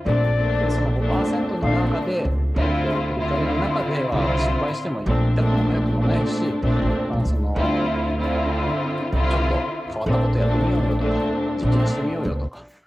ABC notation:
X:1
M:4/4
L:1/16
Q:"Swing 16ths" 1/4=96
K:Bblyd
V:1 name="Flute"
d4- d z4 z f z4 z | z16 | z16 | z16 |
z16 |]
V:2 name="String section"
[B,,A,CD]2 [B,,A,CD]4 [B,,A,CD]4 [B,,A,CD]4 z2 | [D,CEF]4 [D,CEF]6 [D,CEF]4 z2 | [B,,A,CD]2 [B,,A,CD]4 [B,,A,CD]4 [B,,A,CD]4 z2 | [D,CEF]4 [D,CEF]6 [D,CEF]4 z2 |
[B,,A,CD]2 [B,,A,CD]4 [B,,A,CD]4 [B,,A,CD]4 z2 |]
V:3 name="Upright bass" clef=bass
B,,,6- B,,, z3 B,,,2 z2 ^C,,2 | D,,6- D,, z3 C,,3 z3 | B,,,6- B,,, z3 B,,, A,,, z B,,, ^C,,2 | D,,6- D,, z3 C,,3 z3 |
B,,,6- B,,, z3 B,,,2 z2 ^C,,2 |]